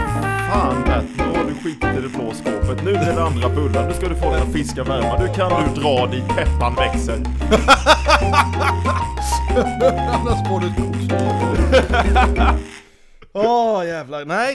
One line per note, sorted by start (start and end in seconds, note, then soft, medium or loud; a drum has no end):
0.05 0.52 A1 medium
0.05 0.21 G#4 medium
0.05 short guiro medium
0.15 0.23 D#3 medium
0.15 0.23 A#3 medium
0.15 0.23 D4 medium
0.22 0.55 G4 loud
0.22 high bongo medium
0.22 high conga soft
0.22 high timbale medium
0.22 long guiro medium
0.38 high conga soft
0.38 high timbale medium
0.38 claves medium
0.54 0.85 D2 medium
0.54 0.69 F#4 medium
0.54 high bongo medium
0.54 low bongo medium
0.54 high conga medium
0.54 low timbale medium
0.54 short guiro medium
0.63 0.80 G3 medium
0.63 0.80 B3 medium
0.63 0.80 C#4 medium
0.69 0.85 F4 medium
0.69 high conga medium
0.69 high timbale medium
0.69 short guiro medium
0.86 0.99 D2 medium
0.86 0.97 G#3 medium
0.86 0.97 C4 medium
0.86 0.97 D4 medium
0.86 0.95 G#4 loud
0.86 low bongo medium
0.86 high conga loud
0.86 high timbale loud
0.86 long guiro loud
0.86 claves loud
1.18 1.30 D2 medium
1.18 1.29 G#3 medium
1.18 1.29 C4 medium
1.18 1.29 D4 medium
1.18 1.26 G#4 medium
1.18 low bongo medium
1.18 high conga medium
1.18 high timbale medium
1.18 long guiro medium
1.18 claves loud
1.34 1.46 D2 medium
1.34 1.45 G#3 medium
1.34 1.45 C4 loud
1.34 1.45 D4 loud
1.34 1.42 G#4 medium
1.34 low bongo loud
1.34 high conga medium
1.34 high timbale loud
1.34 long guiro loud
1.34 claves medium
1.82 1.94 G1 medium
1.82 1.92 G3 medium
1.82 1.92 B3 medium
1.82 1.92 D4 medium
1.82 1.90 G4 medium
1.82 low bongo loud
1.82 high conga loud
1.82 high timbale medium
1.82 long guiro medium
1.82 claves loud
2.13 2.59 D#3 soft
2.13 2.60 A#3 soft
2.13 2.60 D4 medium
2.13 high bongo medium
2.13 high conga soft
2.13 long guiro medium
2.31 high conga soft
2.31 high timbale medium
2.46 2.91 D#4 medium
2.46 2.91 A#4 medium
2.46 2.91 C5 medium
2.46 2.90 D#5 medium
2.46 high bongo medium
2.46 high conga loud
2.46 high timbale medium
2.46 low timbale medium
2.46 short guiro medium
2.46 claves medium
2.61 3.07 G2 medium
2.61 high bongo soft
2.61 high conga soft
2.61 short guiro medium
2.78 high bongo medium
2.78 high conga soft
2.78 high timbale medium
2.78 long guiro medium
2.94 3.10 F4 medium
2.94 3.10 F5 medium
2.94 high bongo soft
2.94 high conga soft
2.94 high timbale medium
2.94 claves medium
3.10 3.84 F2 medium
3.10 high bongo soft
3.10 low bongo medium
3.10 high conga medium
3.10 low timbale medium
3.10 short guiro medium
3.26 high bongo soft
3.26 high conga medium
3.26 high timbale medium
3.26 short guiro medium
3.41 3.88 G3 medium
3.41 3.88 G#3 soft
3.41 3.73 F4 medium
3.41 high bongo medium
3.41 high timbale medium
3.41 long guiro medium
3.41 claves medium
3.59 high conga soft
3.74 4.19 F4 medium
3.74 4.19 G#4 medium
3.74 4.19 C5 medium
3.74 4.19 F5 medium
3.74 high bongo medium
3.74 high conga medium
3.74 high timbale medium
3.74 low timbale medium
3.74 short guiro medium
3.74 claves medium
3.89 4.35 C2 medium
3.89 high bongo soft
3.89 high conga soft
3.89 high timbale medium
3.89 short guiro medium
4.05 high bongo medium
4.05 high conga soft
4.05 long guiro medium
4.21 4.38 G4 medium
4.21 4.38 C5 medium
4.21 4.38 G5 medium
4.21 high bongo soft
4.21 high conga soft
4.21 high timbale medium
4.37 5.12 D2 medium
4.37 high bongo soft
4.37 low bongo medium
4.37 high conga medium
4.37 high timbale medium
4.37 low timbale medium
4.37 short guiro medium
4.37 claves medium
4.53 high bongo soft
4.53 high conga medium
4.53 short guiro medium
4.69 high bongo medium
4.69 high conga soft
4.69 long guiro medium
4.85 5.06 G#3 medium
4.85 5.07 C4 soft
4.85 5.07 F4 medium
4.85 high timbale medium
5.01 5.46 G#4 medium
5.01 5.47 D5 medium
5.01 5.47 F5 medium
5.01 5.46 G#5 medium
5.01 high bongo medium
5.01 high conga medium
5.01 high timbale medium
5.01 low timbale medium
5.01 short guiro medium
5.01 claves medium
5.18 5.62 G#2 medium
5.18 high bongo soft
5.18 high conga soft
5.18 short guiro medium
5.34 high bongo medium
5.34 high conga soft
5.34 high timbale medium
5.34 long guiro medium
5.50 5.64 G#3 soft
5.50 5.64 C4 soft
5.50 5.64 F4 medium
5.50 5.66 C5 medium
5.50 5.65 F5 medium
5.50 5.65 G#5 medium
5.50 5.65 C6 loud
5.50 high bongo soft
5.50 high conga soft
5.50 high timbale medium
5.50 claves medium
5.65 6.40 G2 medium
5.65 high bongo soft
5.65 low bongo medium
5.65 high conga medium
5.65 low timbale medium
5.65 short guiro medium
5.81 high bongo soft
5.81 high conga medium
5.81 high timbale medium
5.81 short guiro medium
5.96 7.21 F3 medium
5.96 7.21 C4 soft
5.96 7.21 D4 medium
5.96 high bongo medium
5.96 high timbale medium
5.96 long guiro medium
5.96 claves medium
6.14 high conga soft
6.29 6.74 A#4 medium
6.29 6.74 A#5 medium
6.29 high bongo medium
6.29 high conga loud
6.29 high timbale medium
6.29 low timbale medium
6.29 short guiro medium
6.29 claves medium
6.45 6.75 D2 medium
6.45 high bongo soft
6.45 high conga soft
6.45 high timbale medium
6.45 short guiro medium
6.61 high bongo medium
6.61 high conga soft
6.61 long guiro medium
6.77 6.92 D2 medium
6.77 6.87 C5 medium
6.77 6.87 F5 medium
6.77 6.87 G5 medium
6.77 6.86 C6 loud
6.77 high bongo medium
6.77 high conga soft
6.77 high timbale medium
6.93 7.68 C2 medium
6.93 high conga medium
6.93 high timbale medium
6.93 low timbale medium
6.93 short guiro medium
6.93 claves medium
7.09 low bongo medium
7.09 high conga medium
7.09 short guiro medium
7.25 high bongo medium
7.25 high conga soft
7.25 long guiro medium
7.40 7.62 D#3 medium
7.40 7.62 A#3 medium
7.40 7.62 D4 medium
7.40 high timbale medium
7.57 high bongo medium
7.57 high conga medium
7.57 high timbale medium
7.57 low timbale medium
7.57 short guiro medium
7.57 claves medium
7.73 8.18 C2 medium
7.73 high bongo soft
7.73 high conga soft
7.73 short guiro medium
7.89 8.05 A#5 medium
7.89 high bongo medium
7.89 high conga soft
7.89 high timbale medium
7.89 long guiro medium
8.05 8.21 D5 medium
8.05 high bongo soft
8.05 high conga soft
8.05 high timbale medium
8.05 claves medium
8.21 8.96 F2 medium
8.21 8.37 G5 medium
8.21 high bongo soft
8.21 low bongo medium
8.21 high conga medium
8.21 low timbale medium
8.21 short guiro medium
8.37 8.53 A#5 loud
8.37 high bongo soft
8.37 high conga medium
8.37 high timbale medium
8.37 short guiro medium
8.53 8.75 G3 soft
8.53 8.75 G#3 soft
8.53 8.75 F4 medium
8.53 8.69 G#5 medium
8.53 high bongo medium
8.53 high timbale loud
8.53 long guiro medium
8.53 claves medium
8.69 8.85 A#5 medium
8.69 high conga soft
8.85 9.01 C6 loud
8.85 high bongo medium
8.85 high conga loud
8.85 high timbale medium
8.85 low timbale medium
8.85 short guiro medium
8.85 claves medium
9.00 9.47 C2 medium
9.00 9.16 A#5 medium
9.00 high bongo soft
9.00 high timbale medium
9.00 short guiro medium
9.17 9.33 G#5 medium
9.17 high bongo medium
9.17 high conga soft
9.17 long guiro medium
9.32 9.48 A#5 loud
9.32 high bongo soft
9.32 high conga soft
9.32 high timbale medium
9.48 10.24 D2 medium
9.48 9.64 G5 medium
9.48 high bongo soft
9.48 low bongo medium
9.48 high conga medium
9.48 high timbale medium
9.48 low timbale medium
9.48 short guiro medium
9.48 claves medium
9.65 9.81 F#5 loud
9.65 high bongo soft
9.65 high conga medium
9.65 short guiro medium
9.81 11.05 C4 soft
9.81 11.06 F4 medium
9.81 11.05 G#4 soft
9.81 9.97 F5 medium
9.81 high bongo medium
9.81 high conga soft
9.81 long guiro medium
9.97 10.13 G#5 loud
9.97 high timbale medium
10.13 10.29 A#5 medium
10.13 high bongo medium
10.13 high conga loud
10.13 high timbale medium
10.13 low timbale medium
10.13 short guiro medium
10.13 claves medium
10.29 10.74 G#2 loud
10.29 10.45 G5 medium
10.29 high bongo soft
10.29 short guiro medium
10.45 10.90 G#5 medium
10.45 high bongo medium
10.45 high conga soft
10.45 high timbale medium
10.45 long guiro medium
10.61 high bongo soft
10.61 high conga soft
10.61 high timbale medium
10.61 claves medium
10.77 11.52 G2 medium
10.77 high bongo soft
10.77 low bongo medium
10.77 high conga medium
10.77 low timbale medium
10.77 short guiro medium
10.93 high bongo soft
10.93 high conga medium
10.93 high timbale medium
10.93 short guiro medium
11.09 11.55 C4 medium
11.09 11.55 D4 soft
11.09 11.56 F4 medium
11.09 11.26 G4 medium
11.09 11.26 C5 medium
11.09 11.26 D5 medium
11.09 11.26 G5 medium
11.09 high bongo medium
11.09 high conga medium
11.09 high timbale loud
11.09 long guiro medium
11.09 claves medium
11.19 high bongo medium
11.25 11.41 G#4 medium
11.25 11.41 G#5 medium
11.25 high conga medium
11.30 high bongo medium
11.40 11.51 A#4 medium
11.40 11.51 A#5 medium
11.40 high bongo medium
11.40 high conga loud
11.40 high timbale medium
11.40 short guiro medium
11.40 claves medium
11.57 11.87 D2 loud
11.57 11.72 C4 soft
11.57 11.72 D4 soft
11.57 11.72 F4 medium
11.57 low conga medium
11.57 high timbale medium
11.57 short guiro medium
11.62 low bongo loud
11.74 long guiro medium
11.83 low bongo medium
11.89 12.04 D2 medium
11.89 low conga loud
11.89 low timbale medium
12.04 12.33 C2 medium
12.04 low bongo medium
12.04 low conga loud
12.04 low timbale medium
12.04 short guiro medium
12.04 claves medium
12.15 low bongo medium
12.21 low conga medium
12.21 low timbale loud
12.21 short guiro medium
12.25 low bongo medium
12.36 12.52 C2 medium
12.36 12.52 A#3 medium
12.36 12.52 D4 medium
12.36 12.52 D#4 medium
12.36 low bongo medium
12.36 low conga loud
12.36 low timbale loud
12.36 long guiro loud
12.36 claves loud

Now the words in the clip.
fan Bert, nu har du skitit i det blå skåpet. Nu blir det andra bullar, nu ska du få dina fiskar varma. Nu kan du dra dit peppan växer. Annars får du ett kokstryk och... Åh jävlar. Nej,